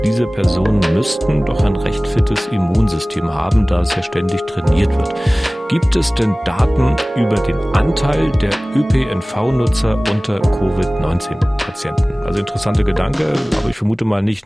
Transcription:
Already playing: F3 A#3 C4 C#4 G#4 C5 C6
0.06 closed hi-hat
0.26 G#1
0.43 G#1 F3 A#3 C4 C#4 D#4, kick, closed hi-hat
0.65 cross-stick
0.82 G#4 C#5, clap, closed hi-hat
1.03 G4 C5
1.21 F#1 D#4 G#4, closed hi-hat
1.42 C4 F4
1.56 F1 F3 G#3 C4 G#4 F5 D#6, kick, closed hi-hat
1.61 D#4 G#4
1.97 closed hi-hat
2.18 C2, kick
2.36 clap, closed hi-hat
2.75 kick, closed hi-hat
3.14 closed hi-hat
3.35 C2
3.51 C2, kick, closed hi-hat
3.90 clap, closed hi-hat
4.29 closed hi-hat
4.64 C#2 F3 G#3 A#3 A#4 C#6, kick, closed hi-hat
4.69 C#4 G#4
5.05 closed hi-hat
5.26 C2, kick
5.44 clap, closed hi-hat
5.83 A#1, kick, closed hi-hat
6.22 closed hi-hat
6.42 C2
6.59 C2 D#4 G#4, kick, closed hi-hat
6.81 F4 A#4
6.98 G#4 C#5, clap, closed hi-hat
7.19 G4 C5
7.36 F#1 F4 A#4, closed hi-hat
7.58 D#4 G#4
7.72 F1 F3 A3 C#4 D#5, kick, closed hi-hat
7.77 D#4 G4
7.85 G#4
8.13 closed hi-hat
8.34 A1, kick
8.52 clap, closed hi-hat
8.90 kick, closed hi-hat
9.29 closed hi-hat
9.50 A1
9.67 A1, kick, closed hi-hat
10.06 clap, closed hi-hat
10.41 F1 F3 G#3 C4 G#4 F5 D#6, kick, closed hi-hat
10.46 D#4 G#4
10.83 closed hi-hat
11.21 closed hi-hat
11.42 G1, kick, cross-stick
11.60 clap, closed hi-hat
11.98 F1, kick, closed hi-hat
12.37 closed hi-hat
12.57 G1
12.75 G1, kick, closed hi-hat
12.96 cross-stick
13.13 snare, closed hi-hat
13.35 snare
13.51 F#1, snare, closed hi-hat

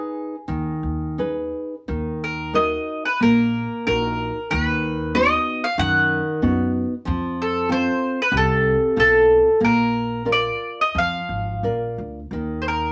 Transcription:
Already playing: D#4 G#4 B4
0.48 D#2 D#3
0.83 D#2
1.18 D#4 G#4 B4
1.88 D#2 D#3
2.24 A#4
2.53 D#4 F#4 A#4 D#5
3.05 B4
3.20 A#1 A#3 A#4
3.86 A#1 D#4 F#4 A#4
4.50 D#2 D#3 B4
5.14 B3 D#4 F#4 D#5
5.64 F5
5.78 F#2 D#3 F#5
6.42 F#2 B3 D#4 F#4
7.05 F2 F3
7.42 A4
7.69 C4 F4 A4 C5
8.22 B4
8.32 C2 C3
8.37 A4
8.96 B1 C4 F4 A4
9.60 A#1 A#3
9.65 A#4
10.25 F4 A#4 D5
10.32 D5
10.81 D#5
10.95 F2 F3 F5
11.29 G#1
11.63 A#1 F4 A#4 D5
11.98 D2
12.31 D#2 D#3
12.62 C5
12.68 A#4

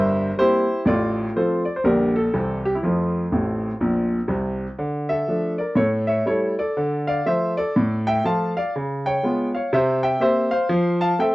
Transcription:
Already playing: G1 G2 A#4 C5 E5
0.37 G3 A#3 C4 E4 G4 C5
0.85 A1 A2 F4 A4 D5
1.36 F3 A3 C4 F4 A4 C5
1.65 D5
1.76 C5
1.84 A#1 A#2 D3 G3 D4 G4 A#4
2.16 A4
2.34 C2 C3 E3 G3 C4
2.65 G4
2.75 E4
2.83 F2 F3 A3 C4 F4
3.32 A1 A2
3.81 A#1 A#2
4.28 C2 C3
4.79 D3
5.09 A4 E5
5.28 F3 A3 D4
5.58 A#4 D5
5.75 A2 A4 C#5
6.07 C#5 E5
6.26 G3 A3 E4 A4 C#5
6.59 A4 D5
6.77 D3
7.07 D5 F5
7.26 F3 A3 F4 C5 E5
7.57 A4 D5
7.76 A2
8.07 E5 G5
8.24 F3 A3 F4 F5 A5
8.57 D5 F5
8.76 C#3
9.06 C#5 G5
9.23 G#3 B3 F4
9.55 C#5 F5
9.73 C3 C5 E5
10.03 E5 G5
10.20 A#3 C4 G4 C5 E5
10.51 C5 F5
10.69 F3
11.01 F5 A5
11.19 A3 C4 A4 E5 G5

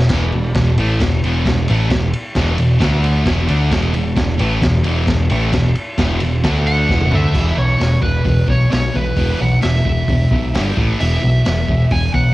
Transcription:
0.09 E1 E2 B2 E3, kick, snare, crash, splash
0.32 E1 E2 B2, ride
0.54 E1 E2 B2, kick, snare, ride
0.78 A1 A2 E3 A3, ride
1.00 E1 E2 B2, kick, snare, ride
1.23 E1 E2 B2 E3, ride
1.45 E1 E2 B2, kick, snare, ride
1.68 A1 A2 E3 A3, ride
1.90 E1 E2 B2, kick, snare, ride
2.14 ride
2.35 E1 E2 B2 E3, kick, snare, ride
2.58 E1 E2 B2, ride
2.79 D2 D3 A3 D4, kick, snare, ride
3.04 ride
3.24 E1 E2 B2 E3, kick, snare, ride
3.47 D2 D3 A3 D4, ride
3.71 E1 E2 B2 E3, kick, snare, ride
3.94 E1 E2 B2, ride
4.16 E1 E2 B2, kick, snare, ride
4.38 A1 A2 E3 A3, ride
4.61 E1 E2 B2, kick, snare, ride
4.84 E1 E2 B2 E3, ride
5.07 E1 E2 B2, kick, snare, ride
5.30 A1 A2 E3 A3, ride
5.53 E1 E2 B2, kick, snare, ride
5.76 ride
5.98 E1 E2 B2 E3, kick, snare, ride
6.20 E1 E2 B2, ride
6.44 D2 D3 A3 D4, kick, snare, ride
6.67 F#5, ride
6.89 E1 E2 B2 E3, kick, snare
7.01 high tom
7.12 D2 D3 A3 D4 E5, mid tom
7.24 floor tom
7.34 E1 E2 B2 E3, kick, crash
7.56 B1 E2 B2 C#5
7.79 E1 E2 B2, snare, open hi-hat
8.02 E1 E2 B2 B4, kick
8.25 E1 E2 B2, kick, open hi-hat
8.47 B1 E2 B2 C#5, kick
8.70 B1 E2 B2 C#5, snare, open hi-hat
8.94 B1 E2 B2 B4
9.16 E1 E2 B2 E3, kick, open hi-hat
9.40 B1 E2 B2 F#5
9.62 E1 E2 B2 E5, snare, open hi-hat
9.85 E1 E2 B2, kick
10.08 E1 E2 B2, kick, open hi-hat
10.31 B1 E2 B2, kick
10.54 G1 G2 D3 G3, snare, open hi-hat
10.77 A1 A2 E3 A3, kick
11.00 E1 E2 B2 E3 E5, open hi-hat
11.22 B1 E2 B2
11.45 E1 E2 B2, snare, open hi-hat
11.68 E1 E2 B2, kick
11.91 E1 E2 B2 G#5, kick, open hi-hat
12.14 B1 E2 B2 F#5, kick

